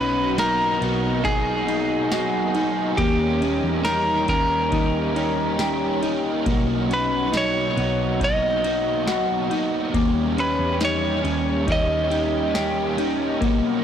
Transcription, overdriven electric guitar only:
Already playing: D#4 F#4
0.37 B2 F#3 A#3 D#4 F#4
0.81 A#3 D#4 F#4
1.24 F#3 A#3 D#4 F#4
1.67 D#4 F#4
1.71 A#3
2.11 B2 F#3 A#3 D#4 F#4
2.54 D#4 F#4
2.58 A#3
2.97 D#3 A#3 C#4 G4
3.41 C#4 G4
3.46 A#3
3.84 D#3 A#3 C#4 G4
4.28 A#3 C#4 G4
4.71 D#3 A#3 C#4 G4
5.14 A#3 C#4 G4
5.58 D#3 A#3 C#4 G4
6.02 A#3 C#4 G4
6.46 B2 F#3 A#3 D#4 F#4
6.89 D#4 F#4
7.33 B2 F#3 A#3 D#4 F#4
7.76 A#3 D#4 F#4
8.20 F#3 A#3 D#4 F#4
8.64 D#4 F#4
8.68 A#3
9.06 B2 F#3 A#3 D#4 F#4
9.50 D#4 F#4
9.54 A#3
9.94 D#3 A#3 C#4 G4
10.37 C#4 G4
10.80 D#3 A#3 C#4 G4
11.23 A#3 C#4 G4
11.67 D#3 A#3 C#4 G4
12.10 A#3 C#4 G4
12.54 D#3 A#3 C#4 G4
12.97 A#3 C#4 G4
13.42 B2 F#3 A#3 D#4 F#4

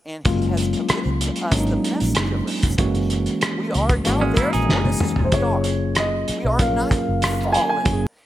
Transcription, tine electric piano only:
0.25 F#3 G#3 A#3 C#4 F4
1.51 F#3 G#3 A#3 C#4 D4
1.58 D#4
2.78 E3 G#3 A#3 C#4 F#4
4.04 E3 G#3 A#3 C#4 F#4
5.31 F#3 A3 C#4 F4 G#4
5.39 A#3
6.58 F#3 A#3 C#4 F4 A#4
7.85 F#3 A#3 C#4 E4 F#4
7.93 G#4

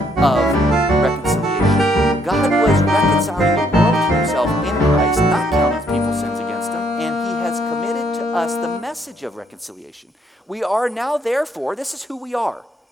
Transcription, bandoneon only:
0.16 C#4 F#4
0.35 C#4 E4
0.53 D4 G4
0.70 F4 A4
0.89 D4 F#4
1.07 F#4 A4
1.24 F#4 A#4
1.42 F#4 A4
1.62 D4 G4
1.79 G4 A#4
2.31 D4 G4
2.50 D4 F4
2.68 C4 D#4
2.87 D#4 G4
3.40 C4 F4
3.56 D#4 G4
3.73 D#4 A4
3.92 D#4 G4
4.09 C4 F4
4.27 C4 D#4
4.45 A3 D4
4.62 A3 C4
4.80 A3 D4
4.97 D4 F#4
5.16 F#4 A4
5.33 D#4 G4
5.51 D4 F#4
5.70 C4 D#4
5.87 A#3

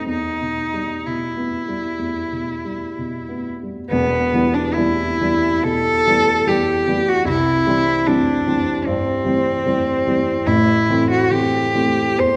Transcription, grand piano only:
Already playing: B2 A3 C4
0.07 E2
0.42 B2
0.74 G3
1.07 B2
1.37 B3
1.68 G3
1.99 E2
2.32 B2
2.65 G3
2.98 B2
3.29 B3
3.63 G3
3.91 E1 E2
4.34 E3 G3 B3
4.77 E3 G3 B3
5.21 E3 G3 B3
5.64 B2
6.06 E3 G3 B3
6.47 E3 G3 B3
6.87 E3 G3 B3
7.25 C2 C3
7.66 E3 G3 C4
8.07 E3 G3 C4
8.47 E3 G3 C4
8.87 G2
9.25 E3 G3 C4
9.66 E3 G3 C4
10.07 E3 G3 C4
10.46 A1 A2
10.89 E3 A3 C4
11.31 E3 A3 C4
11.74 E3 A3 C4
12.16 E2

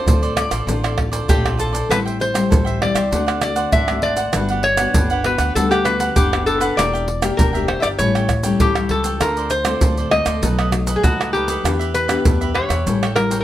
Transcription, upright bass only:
0.06 D2
0.51 A1
0.67 A1
1.29 A#1
1.89 A1
2.51 A1
2.95 C2
3.12 D2
3.73 G#1
4.34 G1
4.95 G1
5.39 D2
5.56 D2
6.16 F#1
6.78 E1
7.39 E1
7.82 G1
7.99 A1
8.60 A1
8.90 C#2
9.21 D2
9.82 D2
10.26 D2
10.42 B1
11.04 C#2
11.64 E2
12.26 E2
12.70 E2
12.86 A1

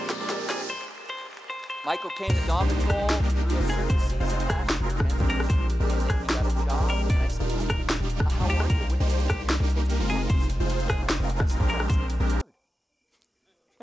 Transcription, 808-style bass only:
2.30 C2
2.60 C2
2.90 C2
3.20 C2
3.60 F1
3.90 F1
4.20 F1
4.50 F1
4.80 F1
5.20 A#1
5.50 A#1
5.80 A#1
6.10 A#1
6.40 A#1
6.80 A#1
7.10 D#1
7.40 D#1
7.70 D#1
8.00 D#1
8.40 D#2
8.70 C2
9.00 C2
9.30 C2
9.60 C2
10.00 F1
10.30 F1
10.60 F1
10.90 F1
11.20 F1
11.60 A#1
11.90 A#1
12.20 A#1

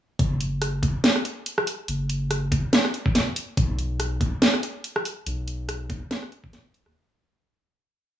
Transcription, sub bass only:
0.19 F#1
0.83 F#1
1.88 F#1
2.52 F#1
3.57 B1
4.21 B1
5.26 B1
5.90 B1
6.86 D#2

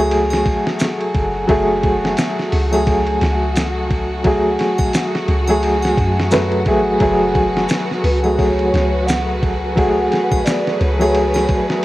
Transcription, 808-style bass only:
Already playing: C#2
1.15 F#1
1.49 F#1
2.53 C#2
3.21 C#2
5.28 C#2
5.97 F#2
6.66 A1
7.01 F#1
8.04 C#2
8.74 C#2
10.81 C#2

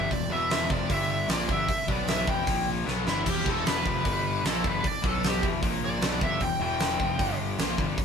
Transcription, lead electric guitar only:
Already playing: E5
0.12 D5
0.32 E5
0.52 E5
0.71 D5
0.92 E5
1.11 E5
1.30 D5
1.51 E5
1.69 E5
1.88 D5
2.09 E5
2.29 G5
3.07 E4
3.29 G4
3.49 A4
3.67 B4
4.46 A4
4.67 B4
4.87 D5
5.08 A4
5.27 G4
5.85 D5
6.23 E5
6.43 G5
6.63 G5

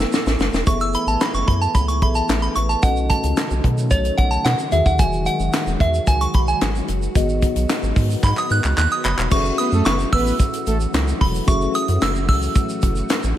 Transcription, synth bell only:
Already playing: E6
0.67 C#6
0.81 E6
0.95 B5
1.08 A5
1.21 B5
1.35 C#6
1.48 B5
1.61 A5
1.75 B5
1.88 C#6
2.02 B5
2.15 A5
2.42 B5
2.55 C#6
2.69 A5
2.83 F#5
3.10 A5
3.91 C#5
4.17 F#5
4.31 A5
4.45 F#5
4.72 E5
4.86 F#5
4.99 G#5
5.26 F#5
5.81 E5
6.08 G#5
6.21 C#6
6.35 B5
6.48 G#5
8.24 B5
8.38 D#6
8.52 F#6
8.78 F#6
8.92 D#6
9.05 B5
9.32 C#6
9.58 D#6
9.85 C#6
10.13 E6
11.21 B5
11.48 C#6
11.75 D#6
12.02 E6
12.29 E6

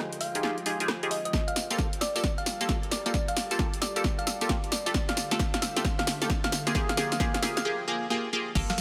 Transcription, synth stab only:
Already playing: D#4 F4 G4 G#4
0.35 D#4 F4 G4 G#4
0.43 D#4 F4 G4 G#4
0.66 D#4 F4 G4 G#4
0.80 D#4 F4 G4 G#4
1.03 D#4 F4 G4 G#4
1.70 A#3 F4 G4 A4
2.16 A#3 F4 G4 A4
2.61 A#3 F4 G4 A4
3.06 A#3 F4 G4 A4
3.51 A#3 F4 G4 A4
3.96 A#3 F4 G4 A4
4.41 A#3 F4 G4 A4
4.86 A3 F4 G4 A4
5.31 A3 F4 G4 A4
5.77 A3 F4 G4 A4
6.22 A3 F4 G4 A4
6.67 A#3 F4 G4 G#4
6.75 A#3 F4 G4 G#4
6.97 A#3 F4 G4 G#4
7.20 A#3 F4 G4 G#4
7.42 A#3 F4 G4 G#4
7.65 A#3 F4 G4 G#4
7.88 A#3 F4 G4 G#4
8.10 A#3 F4 G4 G#4
8.33 A#3 F4 G4 G#4
8.55 A#3 F4 G4 A4

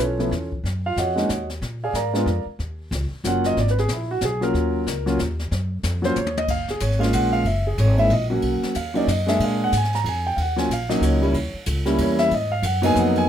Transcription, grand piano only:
0.01 C#4 F4 A4 C#5
0.19 F3 A3 B3 E4
0.86 F4 F5
0.98 F#4 C#5 D#5 F#5
1.16 G#3 A#3 C#4 D#4
1.84 G#4 D5 F5 G#5
1.95 A#4 D5 F5 A#5
2.13 G#3 B3 D4 F4
3.24 F#3 A#3 C#4 F4 F#5
3.46 D#5
3.60 D5
3.71 B4
3.79 G#4
3.92 E4
4.11 F#4
4.25 G#4
4.41 F#3 A#3 C#4 F4 A#4
5.06 F#3 A#3 C#4 F4
6.02 F#3 A#3 C#4 F4 C5
6.17 C#5
6.38 D#5
6.50 F5
6.70 G#4
6.81 C#5
6.99 G#3 A#3 C#4 F4 F5
7.14 F#5
7.33 F5
7.47 E5
7.67 G#4
7.80 C#5
7.98 G#3 A#3 D#4 E4 E5
8.13 D#5
8.30 F#3 A#3 C#4 F#4
8.76 F5
8.94 F#3 A#3 C#4 D#4 D5
9.11 D#5
9.27 G#3 A#3 D4 G#4 E5
9.44 F5
9.64 F#5
9.77 G#5
9.95 A#5
10.09 G#5
10.27 G5
10.36 F5
10.42 F#5
10.56 F#3 A#3 C#4 F4 G#5
10.73 F5
10.89 F#3 A#3 C#4 D#4 D#5
11.04 C#5
11.22 G3 A#3 C#4 E4
11.86 G3 A#3 C#4 E4
12.01 C#5
12.19 E5
12.34 D#5
12.52 F5
12.66 F#5
12.82 F#3 A#3 B3 D#4 G#5
12.99 F#5
13.18 G#5

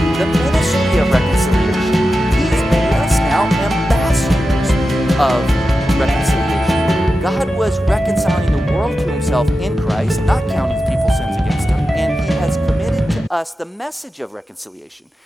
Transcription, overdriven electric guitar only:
Already playing: E3 B3 E4 G#4
0.14 E3 B3 E4 G#4
0.33 E3 B3 E4 G#4
0.53 F#3 A3 C#4 A4
0.72 F#3 A3 C#4 A4
0.92 F#3 A3 C#4 A4
1.13 F#3 A3 C#4 A4
1.32 F#3 A3 C#4 A4
1.53 F#3 A3 C#4 A4
1.73 F#3 A3 C#4 A4
1.93 F#3 A3 C#4 A4
2.12 F#3 A3 C#4 A4
2.33 C#4 E4 A4
2.52 C#4 E4 A4
2.72 C#4 E4 A4
2.91 C#4 E4 A4
3.10 C#4 E4 A4
3.30 C#4 E4 A4
3.50 C#4 E4 A4
3.71 C#4 E4 A4
3.89 G3 C4 E4
4.10 G3 C4 E4
4.30 G3 C4 E4
4.50 G3 C4 E4
4.69 G3 C4 E4
4.89 G3 C4 E4
5.08 G3 C4 E4
5.29 G3 C4 E4
5.48 C#4 E4 A4
5.68 C#4 E4 A4
5.88 C#4 E4 A4
6.08 C#4 E4 A4
6.28 C#4 E4 A4
6.48 C#4 E4 A4
6.69 C#4 E4 A4
6.89 C#4 E4 A4

